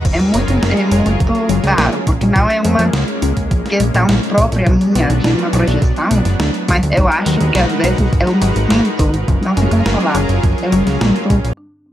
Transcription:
<<
  \new Staff \with { instrumentName = "Analog synth pad" } { \time 4/4 \key fis \major \tempo 4 = 104 << { <fis eis' gis' ais'>1 | <gis ais>1 | <fis b d'>1 | <gis fis' ais' b'>1 |
<fis eis' gis' ais'>1 | } \\ { cis'1~ | cis'1 | r1 | dis'1 |
cis'1 | } >> }
  \new Staff \with { instrumentName = "Synth arpeggio sound" } { \time 4/4 \key fis \major eis8 fis8 ais8 cis'8 eis8 fis8 ais8 cis'8 | eis8 gis8 ais8 cis'8 eis8 gis8 ais8 cis'8 | fis8 b8 d'8 fis'8 fis8 b8 d'8 fis'8 | dis8 fis8 gis8 b8 dis8 fis8 gis8 b8 |
eis8 cis'8 ais8 cis'8 eis8 fis8 ais8 cis'8 | }
  \new Staff \with { instrumentName = "Analog synth bass" } { \clef bass \time 4/4 \key fis \major fis,,16 r16 fis,,16 fis,,16 fis,,16 r16 fis,,16 fis,,16 fis,,16 r16 fis,,16 cis,16 ais,,16 r16 ais,,16 ais,,16 | ais,,16 r16 eis,16 eis,16 cis,16 r16 cis,16 cis,16 ais,,16 r16 ais,,16 ais,,16 ais,,16 r16 ais,,16 ais,,16 | b,,16 r16 b,,16 b,,16 b,,16 r16 b,,16 b,,16 b,,16 r16 b,,16 fis,,16 d,16 r16 d,16 d,16 | gis,,16 r16 dis,16 dis,16 b,,16 r16 b,,16 b,,16 gis,,16 r16 gis,,16 gis,,16 gis,,16 r16 gis,,16 gis,,16 |
fis,,16 r16 fis,,16 fis,,16 fis,,16 r16 fis,,16 fis,,16 fis,,16 r16 fis,,16 cis,16 ais,,16 r16 ais,,16 ais,,16 | }
  \new DrumStaff \with { instrumentName = "Drums" } \drummode { \time 4/4 <cymc hh bd>16 hh16 hh16 hh16 <hh sn>16 hh16 hh16 hh16 <hh bd>16 hh16 hh16 <hh sn>16 <hh sn>16 hh16 <hh bd>16 hh16 | <hh bd>16 hh16 hh16 hh16 <hh sn>16 hh16 hh16 <hh bd>16 <hh bd>16 <hh sn>16 hh16 hh16 <hh sn>16 hh16 <hh bd>16 hh16 | <hh bd>16 hh16 hh16 hh16 <hh sn>16 hh16 hh16 hh16 <hh bd>16 hh16 hh16 <hh sn>16 <hh sn>16 hh16 <hh bd>16 hh16 | <hh bd>16 hh16 hh16 hh16 <hh sn>16 hh16 hh16 <hh bd>16 <hh bd>16 <hh sn>16 hh16 hh16 <hh sn>16 hh16 <hh bd>16 hh16 |
<hh bd>16 hh16 hh16 hh16 <hh sn>16 hh16 hh16 hh16 <hh bd>16 hh16 hh16 <hh sn>16 <hh sn>16 hh16 <hh bd>16 hh16 | }
>>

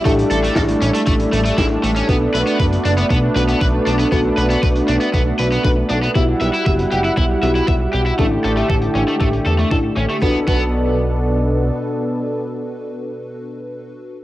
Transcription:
<<
  \new Staff \with { instrumentName = "FM electric piano" } { \time 4/4 \key b \minor \tempo 4 = 118 <d' e' g' a'>2. <d' e' g' a'>4 | <d' fis' a' b'>2~ <d' fis' a' b'>8 <d' fis' a' b'>4. | <d' fis' a' b'>2. <d' fis' a' b'>4 | <b e' fis' g'>2~ <b e' fis' g'>8 <b e' fis' g'>4. |
<d' e' g' a'>2. <d' e' g' a'>4 | <d' fis' a' b'>8 <d' fis' a' b'>2.~ <d' fis' a' b'>8~ | <d' fis' a' b'>1 | }
  \new Staff \with { instrumentName = "Overdriven electric guitar" } { \time 4/4 \key b \minor a16 r16 a'16 a16 a'16 r16 cis'16 a16 a16 r16 a16 a16 e'16 r16 a16 cis'16 | b16 r16 b'16 b16 b'16 r16 d'16 b16 b16 r16 b'16 b16 b'16 r16 d'16 b16 | b16 r16 b'16 b16 b'16 r16 d'16 b16 b16 r16 b'16 b16 b'16 r16 d'16 b16 | e'16 r16 e''16 e'16 e''16 r16 g'16 e'16 e'16 r16 e''16 e'16 e''16 r16 g'16 e'16 |
a16 r16 a'16 a16 a'16 r16 cis'16 a16 a16 r16 a'16 a16 a'16 r16 cis'16 a16 | b16 r16 b16 r2. r16 | r1 | }
  \new Staff \with { instrumentName = "Analog synth pad" } { \time 4/4 \key b \minor << { d'1~ | d'1~ | d'1 | fis''1 |
g'1 | <b, b d' a'>1~ | <b, b d' a'>1 | } \\ { <g a>1 | <a b>1~ | <a b>1 | <g e'>1 |
<d a>1 | r1 | r1 | } >> }
  \new Staff \with { instrumentName = "Analog synth bass" } { \clef bass \time 4/4 \key b \minor a,,8 a,,8 a,,8 a,,8 a,,8 a,,8 a,,8 a,,8 | b,,8 b,,8 fis,,8 fis,,8 b,,8 b,,8 b,,8 b,,8 | b,,8 b,,8 b,,8 b,,8 b,,8 b,,8 b,,8 b,,8 | b,,8 b,,8 fis,,8 fis,,8 b,,8 b,,8 b,,8 b,,8 |
a,,8 a,,8 a,,8 a,,8 a,,8 e,8 a,,8 a,,8 | b,,8 b,,2~ b,,8 r4 | r1 | }
  \new DrumStaff \with { instrumentName = "Drums" } \drummode { \time 4/4 <hh bd>16 hh16 hh16 hh16 <hh bd sn>16 hh16 hh16 hh16 <hh bd>16 hh16 hh16 hh16 <hh bd sn>8 hh16 hh16 | <hh bd>8 hh16 hh16 <hh bd>16 hh16 hh16 hh16 <hh bd>8 hh16 hh16 <hh bd>8 hh16 hh16 | <hh bd>8 hh16 hh16 <hh bd>16 hh16 hh16 hh16 <hh bd>8 hh16 hh16 <hh bd>8 hh16 hh16 | <hh bd>8 hh16 hh16 <hh bd>16 hh16 hh16 hh16 <hh bd>8 hh16 hh16 <hh bd>8 hh16 hh16 |
<hh bd>8 hh16 hh16 <hh bd>16 hh16 hh16 hh16 <hh bd>16 hh16 hh16 hh16 <hh bd>8 hh16 hh16 | bd8 bd8 r4 r4 r4 | r4 r4 r4 r4 | }
>>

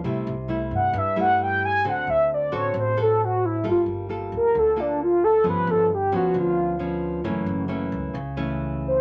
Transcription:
<<
  \new Staff \with { instrumentName = "Soft synth lead" } { \time 4/4 \key g \lydian \tempo 4 = 133 r4. fis''8 e''8 fis''8 g''8 gis''8 | fis''8 e''8 d''8 cis''8 c''8 a'8 fis'8 e'8 | f'8 r4 bes'8 a'8 d'8 f'8 a'8 | b'8 a'8 g'8 fis'8 f'2 |
r2. r8 c''8 | }
  \new Staff \with { instrumentName = "Nylon-string guitar" } { \time 4/4 \key g \lydian << { <g a e'>8 r8 <g a e'>4 r8 <g a e'>4. | <c' fis' a'>4. <c' fis' a'>4 <c' fis' a'>4. | <bes f' a'>4 <bes f' a'>4. <bes f' a'>4. | <f b cis'>4 r8 <f b cis'>4. <f b cis'>4 |
<e a cis'>4 <e a cis'>4 r8 <e a cis'>4. | } \\ { c2 g,2 | d2 a,2 | g2 d2 | g,2 d2 |
fis,2 cis2 | } >> }
  \new Staff \with { instrumentName = "Upright bass" } { \clef bass \time 4/4 \key g \lydian c,8 c,4 g,8 g,2 | d,8 d,4 a,,8 a,,2 | g,,8 g,,4 d,8 d,2 | g,,8 g,,4 d,8 d,2 |
fis,,8 fis,,4 cis,8 cis,2 | }
>>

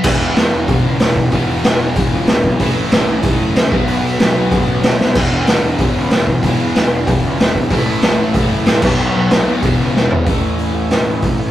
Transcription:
<<
  \new Staff \with { instrumentName = "Overdriven electric guitar" } { \clef bass \time 4/4 \key a \lydian \tempo 4 = 188 <e, b, e>1 | <e, b, e>1 | <a, e a>2.~ <a, e a>8 <b, fis b>8~ | <b, fis b>2.~ <b, fis b>8 r8 |
<e, b, e>1 | <e, b, e>1 | <a, e a>2.~ <a, e a>8 <b, fis b>8~ | <b, fis b>2 <e, b, e>2 |
<a, e a>2~ <a, e a>8 <a, e a>8 <a, e a>4 | }
  \new Staff \with { instrumentName = "Overdriven electric guitar" } { \clef bass \time 4/4 \key a \lydian <e, b, e>2 <e, b, e>2 | <e, b, e>2 <e, b, e>2 | <a, e a>2 <a, e a>4. <b, fis b>8~ | <b, fis b>4. <b, fis b>2 r8 |
<e, b, e>2 <e, b, e>2 | <e, b, e>2 <e, b, e>2 | <a, e a>2 <a, e a>4. <b, fis b>8~ | <b, fis b>4. <b, fis b>8 <e, b, e>2 |
<a, e a>1 | }
  \new Staff \with { instrumentName = "Overdriven electric guitar" } { \clef bass \time 4/4 \key a \lydian <e, b, e>1 | <e, b, e>1 | <a, e a>2.~ <a, e a>8 <b, fis b>8~ | <b, fis b>2.~ <b, fis b>8 r8 |
<e, b, e>1 | <e, b, e>1 | <a, e a>2.~ <a, e a>8 <b, fis b>8~ | <b, fis b>2 <e, b, e>2 |
r1 | }
  \new Staff \with { instrumentName = "Picked electric bass" } { \clef bass \time 4/4 \key a \lydian e,,8 e,,8 e,,8 e,,8 e,,8 cis,8 e,,8 e,,8 | e,,8 e,,8 e,,8 e,,8 e,,8 cis,8 e,,8 b,,8 | a,,8 a,,8 a,,8 a,,8 a,,8 fis,,8 cis,8 b,,8 | b,,8 b,,8 b,,8 b,,8 b,,8 a,,8 b,,8 b,,8 |
e,,8 e,,8 e,,8 e,,8 e,,8 cis,8 e,,8 e,,8 | e,,8 e,,8 e,,8 e,,8 e,,8 cis,8 e,,8 e,,8 | a,,8 a,,8 a,,8 a,,8 a,,8 fis,,8 a,,8 b,,8 | b,,8 b,,8 b,,8 dis,8 e,,8 cis,8 e,,8 e,,8 |
a,,8 a,,8 a,,8 a,,8 a,,8 a,,8 a,,8 a,,8 | }
  \new DrumStaff \with { instrumentName = "Drums" } \drummode { \time 4/4 <cymc bd>4 <hho sn>4 <hho bd>4 <hho sn>8 bd8 | <hho bd>4 <hho sn>4 <hho bd>4 <hho sn>8 bd8 | <hho bd>4 <hho sn>4 <hho bd>4 <hho sn>8 bd8 | hho4 <hho sn>4 <hho bd>4 <hho sn>8 sn8 |
<cymc bd>4 <hho sn>4 <hho bd>4 <hho sn>8 bd8 | <hho bd>4 <hho sn>4 <hho bd>4 <hho sn>8 bd8 | <hho bd>4 <hho sn>4 <hho bd>4 <hho sn>8 <cymc bd>8 | r4 <hho sn>4 <hho bd>4 sn8 tomfh8 |
<hho bd>4 hho4 <hho sn>4 <hho bd>4 | }
>>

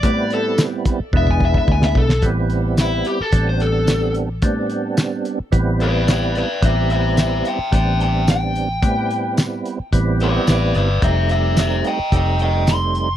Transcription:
<<
  \new Staff \with { instrumentName = "Overdriven electric guitar" } { \time 4/4 \key a \minor \tempo 4 = 109 d''8 a'8 r4 e''16 gis''16 e''16 e''16 gis''16 e''16 a'8 | r4 e'8 g'16 a'8 c''16 a'4 r8 | r2 r8 <b' d''>8 <b' d''>8 <b' d''>8 | <c'' e''>8 <c'' e''>8 <c'' e''>8 <e'' g''>8 <e'' g''>8 <e'' g''>8 g''4~ |
g''4 r4. <b' d''>8 <b' d''>8 <b' d''>8 | <c'' e''>8 <c'' e''>8 <c'' e''>8 <ees'' g''>8 <ees'' g''>8 <ees'' g''>8 c'''4 | }
  \new Staff \with { instrumentName = "Tonewheel organ" } { \time 4/4 \key a \minor <g b c' e'>4.~ <g b c' e'>16 r16 <gis b d' e'>4.~ <gis b d' e'>16 r16 | <g b c' e'>4.~ <g b c' e'>16 r16 <g b c' d'>4.~ <g b c' d'>16 r16 | <g b c' d'>4.~ <g b c' d'>16 r16 <g b c' e'>4.~ <g b c' e'>16 r16 | <g b c' e'>4.~ <g b c' e'>16 r16 <g b c' d'>4.~ <g b c' d'>16 r16 |
<g b c' e'>4.~ <g b c' e'>16 r16 <g b c' e'>4.~ <g b c' e'>16 r16 | <g a c' ees'>4.~ <g a c' ees'>16 r16 <g a c' ees'>4.~ <g a c' ees'>16 r16 | }
  \new Staff \with { instrumentName = "Fingered electric bass" } { \clef bass \time 4/4 \key a \minor a,4.~ a,16 r16 e,,4 d,8 b,,8 | a,,4.~ a,,16 r16 a,,2 | a,4.~ a,16 r16 a,,2 | a,,4.~ a,,16 r16 a,,2 |
a,4.~ a,16 r16 a,,4 a,,8 g,,8 | f,,4.~ f,,16 r16 f,,2 | }
  \new DrumStaff \with { instrumentName = "Drums" } \drummode { \time 4/4 <hh bd>8 hh8 <hh sn tamb>8 <hh bd>8 bd16 bd16 bd16 bd16 bd16 sn16 bd16 sn16 | <hh bd>8 hh8 <hh sn tamb>8 hh8 <hh bd>8 hh8 <hh sn tamb>8 hh8 | <hh bd>8 hh8 <hh sn tamb>8 hh8 <hh bd>8 hh8 <hh sn tamb>8 <hh sn>8 | <hh bd>8 hh8 <hh sn tamb>8 hh8 <hh bd>8 hh8 <hh sn tamb>8 hh8 |
<hh bd>8 hh8 <hh sn tamb>8 hh8 <hh bd>8 hh8 <hh sn tamb>8 hh8 | <hh bd>8 hh8 <hh sn tamb>8 hh8 <hh bd>8 hh8 <hh sn tamb>8 hh8 | }
>>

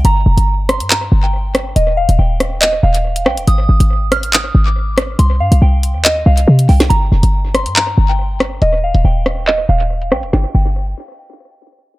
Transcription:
<<
  \new Staff \with { instrumentName = "Synth bell" } { \time 4/4 \key g \phrygian \tempo 4 = 140 bes''4. c'''8 bes''8. g''4~ g''16 | ees''8 f''8 g''4 ees''8 f''4 g''8 | ees'''4. f'''8 ees'''8. d'''4~ d'''16 | c'''8 f''8 g''4 ees''8 f''4 g''8 |
bes''4. c'''8 bes''8. g''4~ g''16 | ees''8 f''8 g''4 ees''8 f''4 g''8 | g''8 g''8 r2. | }
  \new Staff \with { instrumentName = "808-style bass" } { \clef bass \time 4/4 \key g \phrygian g,,8 f,,16 g,,4 g,8. g,,4. | ees,,8. ees,,16 ees,,4. ees,,4 bes,,16 ees,,16 | aes,,8 aes,,16 aes,,4.~ aes,,16 aes,,4. | c,8 g,16 c,16 c,8. ees,8. c,8 c8 c,8 |
g,,8 f,,16 g,,4 g,8. g,,4. | ees,,8. ees,,16 ees,,4. ees,,4 bes,,16 ees,,16 | g,,16 r16 g,,4 r2 r8 | }
  \new DrumStaff \with { instrumentName = "Drums" } \drummode { \time 4/4 hh8. hh16 r8 <hh ss>16 hh16 <hc hh>4 r8 <hh ss>8 | hh8. hh16 r8 <hh ss>8 <hc hh>8. hh16 r16 hh16 ss16 hh16 | hh8. hh16 r8 <hh ss>16 hh16 <hc hh>4 r8 <hh ss>8 | hh8. hh16 r8 hh8 <hc hh>8. hh16 r16 hh16 hho16 <hh sn>16 |
hh8. hh16 r8 <hh ss>16 hh16 <hc hh>4 r8 <hh ss>8 | hh8. hh16 r8 <hh ss>8 <hc hh>8. hh16 r16 hh16 ss16 hh16 | sn8 cymc8 r4 r4 r4 | }
>>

